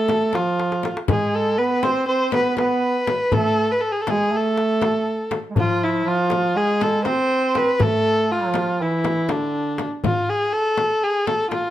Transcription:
Already playing: A3 A4
0.08 darbuka tek, frame drum
0.33 F3 F4, darbuka tek, frame drum
0.60 darbuka tek
0.72 darbuka ka
0.83 darbuka tek, frame drum
0.97 darbuka ka
1.08 G#3 G#4, frame drum, darbuka dum
1.35 A4
1.58 B3 B4
1.83 C4 C5, darbuka tek, frame drum
2.07 C4 C5, darbuka ka
2.32 B3 B4, darbuka tek, frame drum
2.57 B3 B4, darbuka tek, frame drum
3.07 darbuka tek, frame drum
3.32 A3 A4, darbuka dum, frame drum
3.71 B4
3.80 A4
3.92 G#4
4.01 A4
4.07 G#3 G#4, darbuka tek, frame drum
4.31 A3, darbuka ka
4.36 A4
4.57 darbuka tek
4.82 darbuka tek, frame drum
5.31 darbuka tek, frame drum
5.50 G#3
5.55 F3, darbuka dum, frame drum
5.60 F4
5.83 E4
6.05 F3 F4
6.30 darbuka tek, frame drum
6.55 G#3 G#4, darbuka ka
6.81 A4, darbuka tek, frame drum
7.05 C4 C5, darbuka tek, frame drum
7.55 B4, darbuka tek, frame drum
7.80 A3 A4, frame drum, darbuka dum
8.30 F3 F4, darbuka ka
8.54 darbuka tek, frame drum
8.80 E3 E4, darbuka ka
9.04 darbuka tek, frame drum
9.29 D3 D4, darbuka tek, frame drum
9.78 darbuka tek, frame drum
10.04 F4, darbuka dum, frame drum
10.29 G#4
10.52 A4, darbuka ka
10.77 darbuka tek, frame drum
11.03 G#4
11.27 A4, darbuka tek, frame drum
11.51 F4, darbuka tek, frame drum

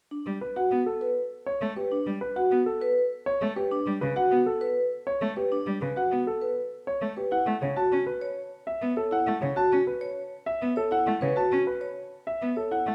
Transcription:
0.11 D4
0.26 G3
0.41 B4
0.56 F#4 F#5
0.71 B3
0.86 A4
1.01 B4
1.46 C#5
1.61 A3
1.76 G4 B4
1.91 D4
2.06 G3
2.21 B4
2.36 F#4 F#5
2.51 B3
2.66 A4
2.81 B4
3.26 C#5
3.41 A3
3.56 G4 B4
3.71 D4
3.86 G3
4.01 C#3 B4
4.16 F#4 F#5
4.31 B3
4.46 A4
4.61 B4
5.07 C#5
5.21 A3
5.37 G4 B4
5.52 D4
5.66 G3
5.81 C#3 B4
5.96 F#4 F#5
6.11 B3
6.27 A4
6.42 B4
6.87 C#5
7.02 A3
7.17 G4 B4
7.31 E4 F#5
7.46 A3
7.62 C#3 C#5
7.76 F#4 A5
7.92 C#4
8.07 B4
8.21 C#5
8.67 E5
8.82 B3
8.96 A4 C#5
9.11 E4 F#5
9.27 A3
9.42 C#3 C#5
9.56 F#4 A5
9.72 C#4
9.87 B4
10.01 C#5
10.46 E5
10.62 B3
10.76 A4 C#5
10.91 E4 F#5
11.06 A3
11.21 C#3 B4 C#5
11.36 F#4 A5
11.52 C#4
11.67 B4
11.81 C#5
12.27 E5
12.42 B3
12.56 A4 C#5
12.71 E4 F#5
12.86 A3

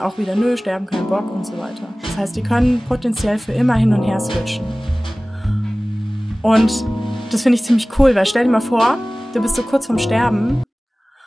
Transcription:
Already playing: F#3 A#3 B3 C#4 D#4 F4 F#4
0.37 G#4
0.92 F#3 G#3 A3 C#4 E4, brush sweep, snare
2.03 E3, brush sweep, snare
2.35 G#2
2.61 C#3
2.91 E3
3.16 D#3, brush sweep, snare
3.47 C3
3.75 B2
3.88 F#3 A3
3.94 B3 C4
3.99 D#4
4.04 A#2
4.29 brush sweep, snare
4.33 A2
4.60 C2
4.87 D#2
5.04 snare
5.16 F#2
5.41 G#2, brush sweep
6.30 E2
6.55 D#2 F#3 G#3 A#3 B3 D#4, brush sweep, snare
6.86 G#2
7.67 brush sweep, snare
8.25 G#4
8.43 A#3 C#4 E4
8.80 F#4, brush sweep, snare
9.37 E4
9.54 snare
9.92 G#2 F3 G#3 B3 D#4, brush sweep
9.96 F4
10.22 A#2
10.49 B2

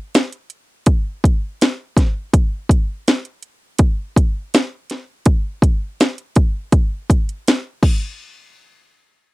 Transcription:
0.15 snare, closed hi-hat
0.32 closed hi-hat
0.50 closed hi-hat
0.86 kick, closed hi-hat
1.24 kick, closed hi-hat
1.61 snare, closed hi-hat
1.97 kick, snare, closed hi-hat
2.33 kick, closed hi-hat
2.69 kick, closed hi-hat
3.08 snare, closed hi-hat
3.25 closed hi-hat
3.43 closed hi-hat
3.79 kick, closed hi-hat
4.16 kick, closed hi-hat
4.54 snare, closed hi-hat
4.90 snare, closed hi-hat
5.26 kick, closed hi-hat
5.62 kick, closed hi-hat
6.00 snare, closed hi-hat
6.18 closed hi-hat
6.36 kick, closed hi-hat
6.72 kick, closed hi-hat
7.10 kick, closed hi-hat
7.29 closed hi-hat
7.48 snare, closed hi-hat
7.83 kick, crash

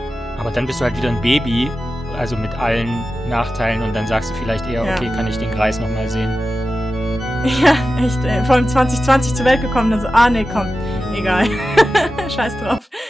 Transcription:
Already playing: C#1 C#2
0.10 E5
0.38 G#4
0.66 E1 E2 B5
0.94 G#4
1.22 E5
1.50 G#4
1.77 B2 B5
2.04 G#4
2.31 E5
2.58 G#4
2.86 F#1 F#2 A5
3.12 A4
3.40 D#5
3.67 A4
3.93 E1 E2 G#5
4.21 B4
4.47 E5
4.75 B4
5.02 A1 A2 F#5
5.29 C#5
5.56 E5
5.83 C#5
6.10 E3 F#5
6.38 C#5
6.65 E5
6.92 C#5
7.20 B1 B2 F#5
7.47 B4
7.74 D#5
8.01 B4
8.28 F#3 F#5
8.55 B4
8.83 D#5
9.09 B4
9.36 E1 E2 G#5
9.64 B4
9.91 E5
10.18 B4
10.45 F#1 F#2 F#5
10.73 A4
11.00 G#1 G#2 D#5
11.28 G#4
11.56 C#2 C#3 E5
11.84 G#4
12.12 C#5
12.40 G#4
12.68 C#4 E5

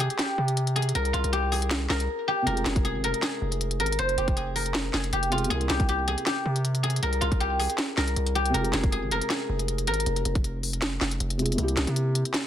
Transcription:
Already playing: F4 A#4
0.00 G#4, closed hi-hat
0.10 closed hi-hat
0.19 G4, snare, clap, closed hi-hat
0.38 C3
0.48 closed hi-hat
0.57 closed hi-hat
0.67 closed hi-hat
0.76 G#4, closed hi-hat
0.82 closed hi-hat
0.89 closed hi-hat
0.95 C2 A#4, closed hi-hat
1.05 closed hi-hat
1.13 C2 F4, closed hi-hat
1.24 C2, closed hi-hat
1.33 G4, closed hi-hat
1.52 G#4, open hi-hat
1.62 closed hi-hat
1.71 snare, clap, closed hi-hat
1.90 C2 A#4, snare, clap
2.00 closed hi-hat
2.28 G4
2.42 C3 G#3
2.47 F1 F4 A#4, closed hi-hat
2.52 G#4
2.57 closed hi-hat
2.66 F1 G#4, snare, clap, closed hi-hat
2.76 kick, closed hi-hat
2.85 G#4, closed hi-hat
2.95 G#1
3.04 F1 A#4, closed hi-hat
3.14 closed hi-hat
3.22 G#4, snare, clap, closed hi-hat
3.42 F1
3.52 closed hi-hat
3.61 closed hi-hat
3.71 closed hi-hat
3.80 G#1 A#4, closed hi-hat
3.86 closed hi-hat
3.92 closed hi-hat
3.99 F1 C5, closed hi-hat
4.09 closed hi-hat
4.18 F1 G4, closed hi-hat
4.28 kick, closed hi-hat
4.37 G#4, closed hi-hat
4.56 A#4, open hi-hat
4.66 closed hi-hat
4.75 snare, clap, closed hi-hat
4.94 F1 G#4, snare, clap
5.04 closed hi-hat
5.13 F1 G4, closed hi-hat
5.23 closed hi-hat
5.30 C3 G#3 F4, closed hi-hat
5.35 G#4, closed hi-hat
5.44 C3, closed hi-hat
5.49 C2 A#3 E4 G#4, closed hi-hat
5.55 A#4
5.61 closed hi-hat
5.70 C2 G4, snare, clap, closed hi-hat
5.80 kick, closed hi-hat
5.89 G4, closed hi-hat
6.08 G#4, closed hi-hat
6.18 closed hi-hat
6.26 G4, snare, clap, closed hi-hat
6.46 C3
6.56 closed hi-hat
6.65 closed hi-hat
6.75 closed hi-hat
6.83 G#4, closed hi-hat
6.90 closed hi-hat
6.96 closed hi-hat
7.03 C2 A#4, closed hi-hat
7.13 closed hi-hat
7.21 C2 F4, closed hi-hat
7.32 kick, closed hi-hat
7.40 G4, closed hi-hat
7.59 G#4, open hi-hat
7.70 closed hi-hat
7.78 snare, clap, closed hi-hat
7.97 C2 A#4, snare, clap
8.08 closed hi-hat
8.16 C2, closed hi-hat
8.27 closed hi-hat
8.35 G4, closed hi-hat
8.46 closed hi-hat
8.50 C3 G#3
8.54 F1 F4 A#4, closed hi-hat
8.60 G#4
8.65 closed hi-hat
8.73 F1 G#4, snare, clap, closed hi-hat
8.84 kick, closed hi-hat
8.92 G#4, closed hi-hat
9.03 G#1
9.11 F1 A#4, closed hi-hat
9.21 closed hi-hat
9.30 G#4, snare, clap, closed hi-hat
9.49 F1
9.59 closed hi-hat
9.68 closed hi-hat
9.78 closed hi-hat
9.87 G#1 A#4, closed hi-hat
9.94 closed hi-hat
10.00 closed hi-hat
10.06 F1, closed hi-hat
10.16 closed hi-hat
10.25 F1, closed hi-hat
10.35 kick, closed hi-hat
10.44 closed hi-hat
10.63 open hi-hat
10.73 closed hi-hat
10.82 snare, clap, closed hi-hat
11.01 F1, snare, clap
11.11 closed hi-hat
11.20 F1, closed hi-hat
11.30 closed hi-hat
11.37 C3 G#3 F4, closed hi-hat
11.42 G#4, closed hi-hat
11.52 C3, closed hi-hat
11.57 C2 A#3 E4, closed hi-hat
11.63 G4
11.68 closed hi-hat
11.77 C2, snare, clap, closed hi-hat
11.87 C3, closed hi-hat
11.96 closed hi-hat
12.15 closed hi-hat
12.25 closed hi-hat
12.34 snare, clap, closed hi-hat

